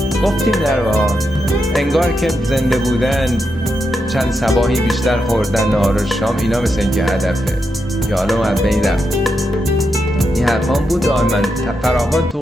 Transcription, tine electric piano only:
Already playing: G3 C4 E4 D5
0.07 G3 C4
0.12 F4 A4
1.44 G3 C4
1.49 F4 B4
2.26 A3 C4
2.31 G4 B4
3.61 A3 C4
3.66 G4 C5
4.44 G3 C4
4.49 E4 B4
5.80 G3 C4
5.85 E4 C5
6.62 G3 C4
6.67 E4 C5
8.42 G3 C4 E4 D5
8.80 G3 C4
8.85 F4 A4
10.16 G3 C4
10.21 F4 B4
10.97 A3 C4
11.02 G4 B4

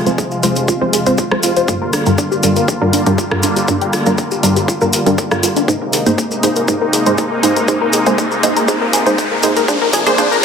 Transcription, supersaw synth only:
Already playing: C3 F3 G#3 F4
1.68 D3 G3 A#3
5.68 C3 G#3
9.68 D4

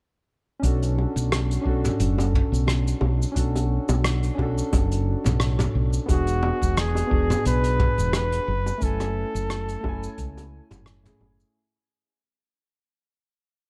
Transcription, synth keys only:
0.60 C#4 D4
0.65 F#4 A4
1.61 C#4 D4
1.67 F#4 A4
3.32 C#4 D4
3.37 F#4 A4
4.35 C#4 D4
4.39 F#4 A4
6.06 B3 D4
6.11 F#4 G#4
7.07 B3 D4
7.13 F#4 G#4
8.78 A3 C#4
8.83 E4 G#5
9.80 A3 C#4
9.86 E4 G#5
11.03 A3 C#4 E4 G#4

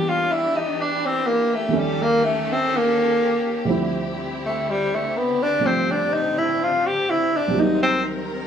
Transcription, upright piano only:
Already playing: E2 E3 G3 A#3 D4
1.68 D#2 D#3 G3 A4
1.73 C#4
3.65 D2 D3 F3 G3
3.69 C4 E4
5.59 C3 G3 A3 D4 F4
7.48 C2 C3
7.54 F#3 A#3
7.59 D#4

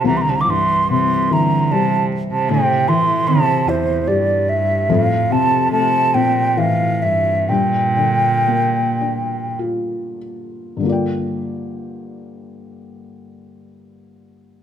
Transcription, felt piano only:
0.04 C2
0.48 G2
0.90 C3
1.31 E3
1.71 G3
2.49 A2
2.89 E3
3.28 C4
3.67 E4
4.07 G4
4.89 F2
5.30 C3
5.72 A3
6.15 C4
6.57 E3
7.49 G2
7.97 D3
8.47 A#3
9.01 D4
9.59 F4
10.77 G2 D3
10.83 A#3 F4
10.89 D5 G5

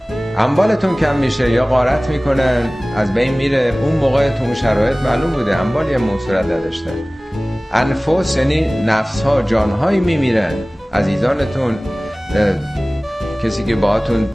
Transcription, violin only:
Already playing: E5
0.56 G#5
0.86 B5
1.00 A5
1.46 C#5
1.75 D5
2.38 F#5
2.65 A5
2.82 G#5
3.27 C5
3.53 C#5
4.14 E5
4.45 G#5
4.91 F#5
5.34 D5
5.79 C#5
5.97 B4
6.26 A4
6.42 G#4
7.18 G#4
7.34 A4
7.81 C#5
8.25 C#5
8.55 E5
9.16 C#5
9.45 B4
10.06 A4
10.79 B4
10.94 C#5
11.40 D5
11.87 D5
12.14 F#5
12.60 F#5
12.77 E5
13.03 D5
13.67 C#5

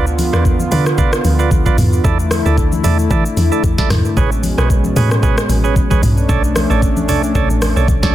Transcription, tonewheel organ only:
0.33 F4 B4 D5
0.71 F4 B4 D5
0.98 F4 B4 D5
1.39 F4 B4 D5
1.66 F4 B4 D5
2.04 E4 A4 D5
2.45 E4 A4 D5
2.84 E4 A4 D5
3.11 E4 A4 D5
3.52 E4 A4 D5
3.78 E4 A4 D5
4.17 G#4 B4 C#5
4.58 G#4 B4 C#5
4.96 G#4 B4 C#5
5.23 G#4 B4 C#5
5.64 G#4 B4 C#5
5.90 G#4 B4 C#5
6.29 A4 C#5 D5
6.70 A4 C#5 D5
7.08 A4 C#5 D5
7.35 A4 C#5 D5
7.76 A4 C#5 D5
8.03 A4 C#5 D5

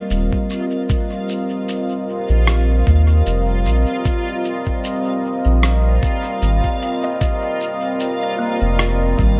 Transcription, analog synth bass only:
0.11 D#1
2.30 A#1
2.87 D#2
3.27 F1
3.66 A#1
5.46 A#1
6.42 G#1
8.62 F1
9.19 G#1

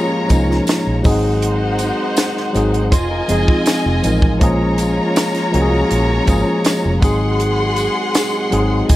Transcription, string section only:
Already playing: F4 C#5 A#5
1.05 D#4 C5 F#5
2.92 F4 D#5 G#5
4.41 F4 C#5 A#5
7.02 G#4 F#5 C6
8.90 F4 D#5 G#5

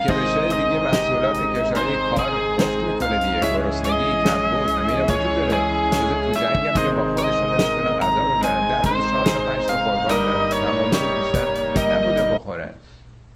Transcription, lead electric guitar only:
Already playing: F5
0.10 D#5
0.52 D#5
1.77 C5
2.19 G#4
3.02 F5
3.43 E5
3.85 D#5
5.10 C#5
5.52 G#4
6.36 E5
6.77 D#5
7.19 D#5
8.02 A#5
8.44 G#5
8.86 C5
9.69 F5
10.11 D#5
10.52 C#5
10.94 C#5
11.77 D#5

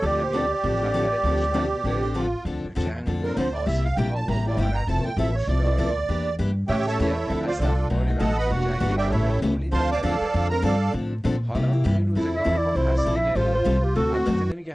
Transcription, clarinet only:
0.06 D5
0.24 C5
0.37 D5
0.54 D5
12.36 E5
12.57 D5
12.76 C5
12.98 D5
13.16 E5
13.36 C5
13.55 C5
13.84 G4
13.96 A4
14.14 F#4

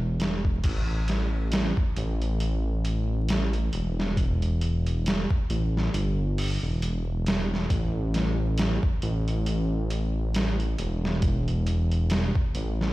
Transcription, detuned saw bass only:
Already playing: E1
0.64 A1
1.97 A1
3.73 E1
5.50 A1
5.94 G1
6.63 E1
7.70 A1
9.03 A1
10.79 E1
12.55 A1

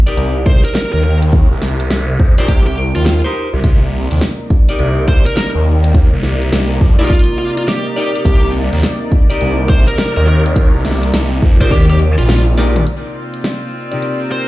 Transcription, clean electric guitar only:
0.07 D#4 G4 A#4 D5
2.38 D#4 G4 A#4 D5
3.24 D#4 G4 A#4 C5
4.69 D#4 G4 A#4 D5
6.99 D#4 G4 A#4 D5
7.96 D#4 G4 A#4 D5
9.30 D#4 G4 A#4 D5
11.61 D#4 G4 A#4 D5
12.58 D#4 G4 A#4 D5
13.92 C3 D#4 G4 A#4 D5

